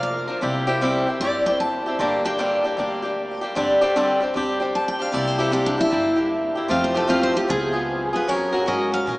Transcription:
Already playing: F1 F3 A#3 D4 A#4
0.03 F5
0.27 F3 A#3 D4 A#4
0.41 C2 C3 G3 C4 E4 G4
0.67 C3 G3 C4 E4 G4
0.81 C3 G3 C4 E4 G4
1.06 C4 E4 G4
1.20 G1 G3 C4 E4 G4 D5
1.46 C4 E4 G4 G5
1.60 A5
1.86 C4 E4 G4
1.99 G1 G2 D3 G3 A#3 D4 G4
2.25 G2 D3 G3 A#3 D4 G4 G5
2.38 G2 D3 G3 A#3 D4 G4
2.64 G3 A#3 D4 G4
2.77 D2 G3 A#3 D4 G4
3.02 G3 A#3 D4 G4
3.41 G3 A#3 D4 G4
3.55 G1 G2 D3 G3 C4 D4 G4
3.81 G2 D3 G3 C4 D4 G4
3.96 G2 D3 G3 C4 D4 G4
4.20 G3 C4 D4 G4
4.34 D2 G3 C4 D4 G4
4.60 G3 C4 D4 G4
4.75 A5
4.88 G5
4.99 G3 C4 D4 G4 F5
5.12 C2 C3 G3 A#3 E4 G4 D5
5.27 C5
5.38 C3 G3 A#3 E4 G4 A4
5.51 C3 G3 A#3 E4 G4
5.66 D4
5.77 A#3 E4 G4
5.90 G1 G3 A#3 E4 G4
6.16 A#3 E4 G4
6.55 A#3 E4 G4
6.68 F2 F3 A3 C4 F4 G4 F5
6.84 C5
6.94 F3 A3 C4 F4 G4 A4
7.07 F3 A3 C4 F4 G4 F5
7.23 C5
7.33 C4 F4 G4
7.47 C#2 F3 B3 F4 G#4
7.72 B3 F4 G#4
8.13 B3 F4 G#4 B4
8.27 F#2 F#3 C#4 F#4 A#4 C#5
8.52 F#3 C#4 F#4 A#4
8.66 G#2 F#3 C#4 F#4 A#4 D#5
8.92 C#4 F#4 A#4 F5
9.06 A#2 F#3 C#4 F#4 A#4

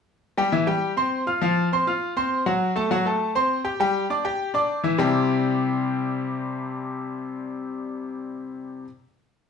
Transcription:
0.38 G3 G4 G5
0.52 E3 E4 E5
0.67 G3 G4 G5
0.97 C4 C5 C6
1.27 F4 F5 F6
1.42 F3 F4 F5
1.72 C4 C5 C6
1.87 F4 F5 F6
2.17 C4 C5 C6
2.46 F#3 F#4 F#5
2.76 A3 A4 A5
2.91 F#3 F#4 F#5
3.06 A3 A4 A5
3.35 C4 C5 C6
3.64 G4 G5 G6
3.80 G3 G4 G5
4.10 D4 D5 D6
4.25 G4 G5 G6
4.54 D4 D5 D6
4.84 E3 E4 E5
4.98 C3 G3 C4 D4 E4 G4

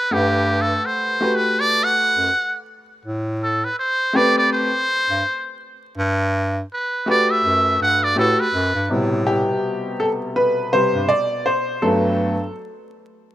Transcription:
Already playing: B4
0.11 G2 A3 G4 B4 F#5
0.61 A4
0.86 C5
1.21 A3 F#4 G4 B4
1.35 B4
1.60 D5
1.84 F#5
2.17 F#2
3.05 A2
3.43 A4
3.64 B4
3.79 C5
4.13 A3 C4 G4 B4 D5
4.38 D5
4.53 C5
5.09 G2
5.98 G2
6.73 B4
7.06 A3 F#4 G4 B4 D5
7.30 E5
7.44 F#2
7.80 G2 F#5
8.03 D5
8.16 A2 A3 F#4 G4 A4 B4
8.40 B4
8.54 F#2
8.75 G2
8.90 A2 B2 C3 G3
9.27 G4
10.00 A4
10.36 B4
10.73 C3 G3 B4 C5
10.94 G2
11.09 D5
11.46 C5
11.82 G2 F#3 A3 B3 A4

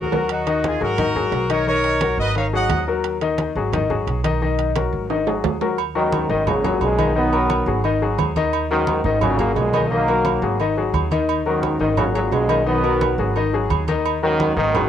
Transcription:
Already playing: D#2 F#4 A#4
0.12 F#3 F#4 A#4, high conga, low timbale
0.29 D#4 F#4, high conga, high timbale
0.47 D#3 D#4 D#5, high conga, high timbale
0.64 F4 G#4, high conga, high timbale
0.81 G#1 F#3 F#4 G#4 A#4, high conga
0.98 D#3 D#4 D#5, high conga, low conga, high timbale
1.16 F#3 F#4 G#4, high conga, low conga
1.32 B1, high conga, high timbale, low timbale
1.50 D#3 D#4 A#4 C#5 D#5, high timbale
1.67 D#3 D#4 A#4 C#5 D#5, high conga
1.84 high conga, high timbale
2.01 F#3 F#4 A#4, high conga, high timbale
2.18 G#1 B4 D#5, high conga
2.35 D#3 D#4 C#5 D#5 F5, high conga, high timbale
2.53 F#3 F#4 G#4 D#5 F#5, high conga
2.69 D#2, high conga, high timbale, low timbale
2.88 F#3 F#4 A#4
3.04 high conga, high timbale
3.21 D#3 D#4 D#5, high conga, high timbale
3.38 high conga, high timbale
3.55 G#1 F#3 F#4 G#4, high conga
3.73 D#3 D#4 D#5, high conga, low conga, high timbale
3.90 F#3 F#4 G#4, high conga, low conga
4.07 B1, high conga, high timbale
4.24 D#3 D#4 D#5, high conga, high timbale
4.41 D#3 D#4 D#5, high conga
4.59 high conga, high timbale
4.75 F#3 F#4 A#4, high conga, high timbale
4.92 G#1, high conga
5.10 D#3 D#4 D#5, high conga, high timbale
5.27 F#3 F#4 G#4, high conga, low timbale
5.44 D#2, high conga, low timbale
5.61 F#3 F#4 A#4, low timbale
5.78 high conga, low agogo
5.95 F#2 G#2 D#3 F#3 F#4 A#4, high conga
6.12 high conga, low agogo
6.29 G#1 D#3 D#4 D#5, high conga
6.47 F#2 A#2 C#3 F#3 F#4 G#4, high conga, low conga, low agogo
6.64 F#3 F#4 G#4, high conga, low conga, low agogo
6.81 B1 B2 C#3 G#3, high conga, low agogo
6.98 D#3 D#4 D#5, high conga, low agogo
7.15 D#3 F#3 B3 D#4 D#5, high conga
7.33 F#3 F#4 A#4, high conga, low agogo
7.50 high conga, low agogo
7.66 G#1 F#3 F#4 G#4, high conga
7.84 D#3 D#4 D#5, high conga, low agogo
8.02 F#3 F#4 G#4, high conga
8.18 D#2, high conga, low timbale, low agogo
8.36 D#3 D#4 D#5, high conga, low agogo
8.53 high conga, low agogo
8.71 F#2 G#2 D#3 F#3 F#4 A#4, high conga
8.87 high conga, low agogo
9.04 G#1 D#3 D#4 D#5, high conga
9.21 F#2 A#2 C#3 F#3 F#4 G#4, high conga, low conga, low agogo
9.38 F#3 A#3 F#4 G#4, high conga, low conga, low agogo
9.56 B1 B2 C#3 G#3, high conga, low timbale, low agogo
9.73 D#3 D#4 D#5, high conga, low agogo
9.90 D#3 F#3 A#3 D#4 D#5, high conga
10.08 F#3 F#4 A#4, high conga, low agogo
10.25 high conga, low agogo
10.42 G#1 F#3 F#4 G#4, high conga
10.59 D#3 D#4 D#5, high conga, low agogo
10.77 F#3 F#4 G#4, high conga
10.93 D#2, high conga, low agogo
11.11 D#3 D#4 D#5, high conga, low agogo
11.29 high conga, low agogo
11.46 F#2 G#2 D#3 F#3 F#4 A#4, high conga
11.63 high conga, low agogo
11.80 G#1 D#3 D#4 D#5, high conga
11.97 F#2 A#2 C#3 F#3 F#4 G#4, high conga, low conga, low agogo
12.15 F#3 F#4 G#4, high conga, low agogo
12.32 B1 B2 C#3 G#3, high conga, low timbale, low agogo
12.49 D#3 D#4 D#5, low agogo
12.66 D#3 F#3 B3 D#4 D#5, high conga
12.84 F#3 F#4 A#4, high conga, low agogo
13.01 high conga, low agogo
13.18 G#1 F#3 F#4 G#4, high conga
13.36 D#3 D#4 D#5, high conga, low agogo
13.53 F#3 F#4 G#4, high conga
13.70 D#2, high conga, low agogo
13.87 D#3 D#4 D#5, high conga, low agogo
14.05 high conga, low agogo
14.22 F#2 G#2 D#3 F#3 F#4 A#4, high conga
14.39 high conga, low agogo
14.56 G#1 F#2 B2 D#3 D#4 D#5, high conga
14.74 F#3 F#4 G#4, high conga, low conga, low agogo

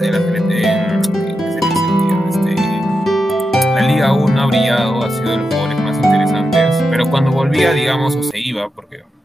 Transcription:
Already playing: E3 G3 C5
0.13 F3 B4
0.39 G3
0.63 A3 E5
0.89 G3
1.14 G4
1.39 E4
1.62 E3 B5
1.70 A5
1.76 B5
1.88 G3
2.11 F#3
2.34 G3
2.57 A3 A5
2.83 G3
3.06 G4
3.29 E5
3.53 C3 G5
3.79 A3
4.02 G3
4.27 A3
4.51 B3 E5
4.77 A3
5.01 A4
5.26 E4
5.51 D3 D5
5.78 A3
6.03 G3 F#5
6.29 A3
6.53 E3 E5
6.79 C4
7.06 B3
7.32 C4
7.54 D3 D4 F#4
7.58 A4

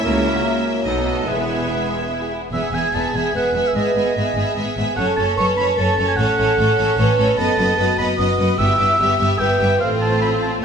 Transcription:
Already playing: E4 E5
0.03 C#2 C#3 F#3 A#3 A#4
0.15 C#4
0.26 E4
0.35 F#4
0.44 E4
0.55 C#4
0.66 A#3
0.77 C#4
0.85 B1 B2 A3 B3 D#4 A4 D#5
0.96 D#4
1.07 F#4
1.17 A4
1.26 E1 E2 E3 G#3 E4 G#4 E5
1.39 B3
1.49 E4
1.59 G#4
1.70 E4
1.82 B3
1.91 G#3
2.02 B3
2.12 E4
2.22 G#4
2.33 E4
2.43 B3
2.52 E1 E2 B3 G#4 E5
2.72 E1 E2 B3 G#4 E5 G#5
2.94 E1 E2 B3 G#4 E5 A5
3.14 E1 E2 B3 G#4 E5 G#5
3.34 E1 E2 B3 G#4 B4 E5 F#5
3.54 E1 E2 B3 G#4 E5
3.67 E5
3.75 G#1 G#2 B3 G#4 B4 D#5 E5
3.95 G#1 G#2 B3 G#4 E5
4.15 G#1 G#2 B3 G#4 E5
4.35 G#1 G#2 B3 G#4 E5
4.56 G#1 G#2 B3 G#4 E5
4.77 G#1 G#2 B3 G#4 E5
4.96 F#1 F#2 C#4 A4 C#5 F#5
5.16 F#1 F#2 C#4 A4 C#5 A5
5.37 F#1 F#2 C#4 A4 B4 C#5 C#6
5.57 F#1 F#2 C#4 A4 C#5 B5
5.77 F#1 F#2 C#4 A4 C#5 A5
5.97 F#1 F#2 C#4 A4 C#5
6.08 G#5
6.16 A1 A2 C#4 A4 C#5 F#5
6.38 A1 A2 C#4 A4 C#5
6.58 A1 A2 C#4 A4 C#5
6.78 A1 A2 C#4 A4 C#5
6.97 A1 A2 C#4 A4 B4 C#5
7.18 A1 A2 C#4 A4 C#5
7.37 F#1 F#2 B3 A4 B4 D#5 A5
7.57 F#1 F#2 B3 B4 D#5
7.78 F#1 F#2 B3 F#4 B4 D#5
7.98 F#1 F#2 B3 B4 D#5 B5
8.18 F#1 F#2 B3 B4 D#5 D#6
8.39 F#1 F#2 B3 B4 D#5
8.58 G1 G2 B3 E4 G4 E5 E6
8.78 G1 G2 B3 G4 E5
8.99 G1 G2 B3 G4 E5
9.19 G1 G2 B3 G4 E5
9.39 G1 G2 B3 G4 B4 E5 G5
9.59 G1 G2 B3 G4 E5
9.79 A1 A2 C4 F4 A4 C5 F5
10.01 A5
10.21 B5
10.42 A5

